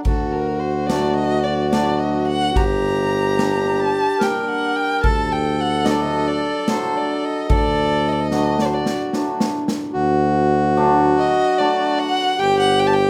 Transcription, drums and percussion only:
0.05 kick, ride
0.89 snare, ride
1.73 snare, ride
2.56 kick, ride
3.39 snare, ride
4.21 snare, ride
5.04 kick, ride
5.86 snare, ride
6.68 snare, ride
7.49 kick, ride
8.31 snare
8.59 snare
8.86 snare
9.13 snare
9.40 snare
9.68 snare

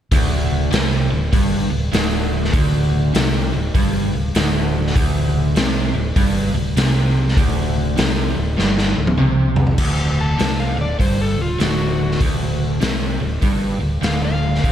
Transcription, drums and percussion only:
0.12 kick, open hi-hat
0.72 snare, open hi-hat
1.33 kick, open hi-hat
1.93 snare, open hi-hat
2.44 snare
2.53 kick, open hi-hat
3.15 snare, open hi-hat
3.75 kick, open hi-hat
4.35 snare, open hi-hat
4.87 snare
4.96 kick, open hi-hat
5.56 snare, open hi-hat
6.16 kick, open hi-hat
6.77 snare, open hi-hat
7.28 snare
7.37 kick, open hi-hat
7.97 snare, open hi-hat
8.59 snare
8.78 snare
9.07 high tom
9.17 mid tom
9.56 floor tom
9.67 floor tom
9.78 kick, crash
10.39 snare, open hi-hat
11.00 kick, open hi-hat
11.60 snare, open hi-hat
12.12 snare
12.21 kick, open hi-hat
12.81 snare, open hi-hat
13.42 kick, open hi-hat
14.03 snare, open hi-hat
14.55 snare
14.64 kick, open hi-hat

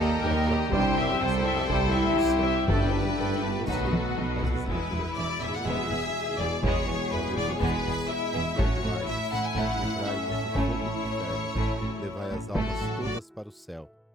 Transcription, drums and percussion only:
0.72 taiko
1.70 taiko
2.68 taiko
3.68 taiko
3.93 taiko high
4.18 taiko high
4.42 taiko low
4.68 taiko
6.63 taiko
7.61 taiko
8.59 taiko
9.56 taiko
10.55 taiko
11.55 taiko
12.55 taiko

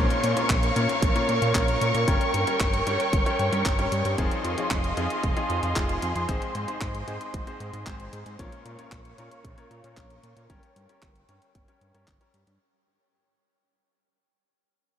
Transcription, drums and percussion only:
0.10 closed hi-hat
0.24 closed hi-hat
0.37 closed hi-hat
0.50 kick, clap, closed hi-hat
0.63 closed hi-hat
0.76 closed hi-hat
0.89 closed hi-hat
1.02 kick, closed hi-hat
1.16 closed hi-hat
1.29 closed hi-hat
1.42 closed hi-hat
1.55 kick, clap, closed hi-hat
1.68 closed hi-hat
1.81 closed hi-hat
1.95 closed hi-hat
2.08 kick, closed hi-hat
2.21 closed hi-hat
2.34 closed hi-hat
2.47 closed hi-hat
2.60 kick, clap, closed hi-hat
2.74 closed hi-hat
2.87 closed hi-hat
3.00 closed hi-hat
3.13 kick, closed hi-hat
3.26 closed hi-hat
3.39 closed hi-hat
3.53 closed hi-hat
3.66 kick, clap, closed hi-hat
3.79 closed hi-hat
3.92 closed hi-hat
4.05 closed hi-hat
4.18 kick, closed hi-hat
4.31 closed hi-hat
4.45 closed hi-hat
4.58 closed hi-hat
4.71 kick, clap, closed hi-hat
4.84 closed hi-hat
4.97 closed hi-hat
5.10 closed hi-hat
5.24 kick, closed hi-hat
5.37 closed hi-hat
5.50 closed hi-hat
5.63 closed hi-hat
5.76 kick, clap, closed hi-hat
5.89 closed hi-hat
6.02 closed hi-hat
6.16 closed hi-hat
6.29 kick, closed hi-hat
6.42 closed hi-hat
6.55 closed hi-hat
6.68 closed hi-hat
6.81 kick, clap, closed hi-hat
6.95 closed hi-hat
7.08 closed hi-hat
7.21 closed hi-hat
7.34 kick, closed hi-hat
7.47 closed hi-hat
7.60 closed hi-hat
7.74 closed hi-hat
7.87 kick, clap, closed hi-hat
8.00 closed hi-hat
8.13 closed hi-hat
8.26 closed hi-hat
8.39 kick, closed hi-hat
8.52 closed hi-hat
8.66 closed hi-hat
8.79 closed hi-hat
8.92 kick, clap, closed hi-hat
9.05 closed hi-hat
9.18 closed hi-hat
9.31 closed hi-hat
9.45 kick, closed hi-hat
9.58 closed hi-hat
9.71 closed hi-hat
9.84 closed hi-hat
9.97 kick, clap, closed hi-hat
10.10 closed hi-hat
10.23 closed hi-hat
10.37 closed hi-hat
10.50 kick, closed hi-hat
10.63 closed hi-hat
10.76 closed hi-hat
10.89 closed hi-hat
11.02 kick, clap, closed hi-hat
11.16 closed hi-hat
11.29 closed hi-hat
11.42 closed hi-hat
11.55 kick, closed hi-hat
11.68 closed hi-hat
11.81 closed hi-hat
11.95 closed hi-hat
12.08 kick, clap, closed hi-hat
12.21 closed hi-hat
12.34 closed hi-hat
12.47 closed hi-hat

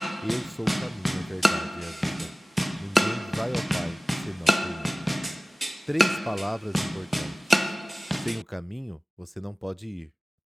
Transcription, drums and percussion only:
0.30 kick, closed hi-hat
0.67 kick, closed hi-hat
1.05 kick, closed hi-hat
1.43 cross-stick, closed hi-hat
1.81 open hi-hat
2.03 kick
2.20 closed hi-hat
2.57 kick, closed hi-hat
2.96 cross-stick, closed hi-hat
3.33 kick, closed hi-hat
3.55 kick
3.71 kick, closed hi-hat
4.09 kick, closed hi-hat
4.46 cross-stick, closed hi-hat
4.85 kick, closed hi-hat
5.07 kick
5.24 closed hi-hat
5.61 closed hi-hat
6.00 cross-stick, closed hi-hat
6.37 closed hi-hat
6.75 kick, closed hi-hat
7.13 kick, closed hi-hat
7.50 cross-stick, closed hi-hat
7.89 open hi-hat
8.11 kick
8.28 closed hi-hat

